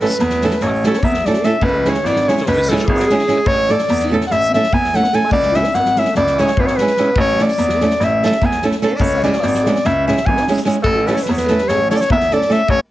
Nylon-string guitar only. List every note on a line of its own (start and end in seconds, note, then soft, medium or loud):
0.01 0.11 A3 medium
0.01 0.11 C#4 medium
0.01 0.12 E4 medium
0.01 0.12 A4 medium
0.43 0.53 A3 medium
0.43 0.54 C#4 medium
0.43 0.54 E4 medium
0.43 0.54 A4 medium
0.85 0.96 A3 medium
0.85 0.96 C#4 medium
0.85 0.96 E4 medium
0.85 0.96 A4 medium
1.27 1.36 A3 medium
1.27 1.36 C#4 medium
1.27 1.37 E4 medium
1.27 1.37 A4 medium
1.44 1.54 A3 medium
1.44 1.54 C#4 medium
1.44 1.55 E4 medium
1.44 1.55 A4 medium
1.86 1.96 G#3 medium
1.86 1.97 C#4 medium
1.86 1.97 E4 medium
1.86 1.97 G#4 medium
2.29 2.39 G#3 medium
2.29 2.39 C#4 medium
2.29 2.39 E4 medium
2.29 2.39 G#4 medium
2.71 2.81 G#3 medium
2.71 2.81 C#4 medium
2.71 2.82 E4 medium
2.71 2.82 G#4 medium
3.11 3.21 G#3 medium
3.11 3.21 C#4 medium
3.11 3.22 E4 medium
3.11 3.22 G#4 medium
3.28 3.39 G#3 medium
3.28 3.39 C#4 medium
3.28 3.39 E4 medium
3.28 3.39 G#4 medium
3.69 3.80 A3 medium
3.69 3.81 C#4 medium
3.69 3.81 E4 medium
3.69 3.81 A4 medium
4.11 4.23 A3 medium
4.11 4.23 C#4 medium
4.11 4.23 E4 medium
4.11 4.24 A4 medium
4.54 4.65 A3 medium
4.54 4.65 C#4 medium
4.54 4.66 E4 medium
4.54 4.66 A4 medium
4.94 5.05 A3 medium
4.94 5.05 C#4 medium
4.94 5.06 E4 medium
4.94 5.06 A4 medium
5.13 5.24 A3 medium
5.13 5.24 C#4 medium
5.13 5.24 E4 medium
5.13 5.24 A4 medium
5.55 5.65 G#3 medium
5.55 5.66 C#4 medium
5.55 5.66 E4 medium
5.55 5.66 G#4 medium
5.96 6.07 G#3 medium
5.96 6.08 C#4 medium
5.96 6.08 E4 soft
5.96 6.08 G#4 medium
6.39 6.50 G#3 medium
6.39 6.50 C#4 medium
6.39 6.50 E4 medium
6.39 6.50 G#4 medium
6.80 6.90 G#3 medium
6.80 6.91 C#4 medium
6.80 6.91 E4 medium
6.80 6.91 G#4 medium
6.98 7.08 G#3 medium
6.98 7.09 C#4 medium
6.98 7.09 E4 medium
6.98 7.09 G#4 medium
7.39 7.50 A3 medium
7.39 7.50 C#4 medium
7.39 7.51 E4 soft
7.39 7.51 A4 medium
7.81 7.92 A3 medium
7.81 7.92 C#4 soft
7.81 7.92 E4 soft
7.81 7.93 A4 medium
8.23 8.34 A3 medium
8.23 8.34 C#4 medium
8.23 8.34 E4 medium
8.23 8.35 A4 medium
8.63 8.74 A3 medium
8.63 8.74 C#4 medium
8.63 8.74 E4 medium
8.63 8.75 A4 medium
8.82 8.92 A3 medium
8.82 8.93 C#4 medium
8.82 8.93 E4 medium
8.82 8.93 A4 medium
9.24 9.34 G#3 medium
9.24 9.34 C#4 medium
9.24 9.35 E4 medium
9.24 9.35 G#4 medium
9.66 9.76 G#3 medium
9.66 9.77 C#4 soft
9.66 9.77 E4 medium
9.66 9.77 G#4 medium
10.08 10.18 G#3 medium
10.08 10.19 C#4 medium
10.08 10.19 E4 medium
10.08 10.19 G#4 medium
10.49 10.59 G#3 medium
10.49 10.59 C#4 medium
10.49 10.59 E4 medium
10.49 10.59 G#4 medium
10.65 10.76 G#3 medium
10.65 10.77 C#4 medium
10.65 10.77 E4 medium
10.65 10.77 G#4 medium
11.07 11.18 A3 medium
11.07 11.18 C#4 medium
11.07 11.19 E4 medium
11.07 11.19 A4 medium
11.49 11.60 A3 medium
11.49 11.61 C#4 soft
11.49 11.61 E4 medium
11.49 11.61 A4 medium
11.91 12.02 A3 medium
11.91 12.02 C#4 medium
11.91 12.02 E4 medium
11.91 12.03 A4 medium
12.31 12.42 A3 medium
12.31 12.42 C#4 medium
12.31 12.42 E4 medium
12.31 12.43 A4 medium
12.50 12.61 A3 medium
12.50 12.60 C#4 medium
12.50 12.61 E4 medium
12.50 12.61 A4 medium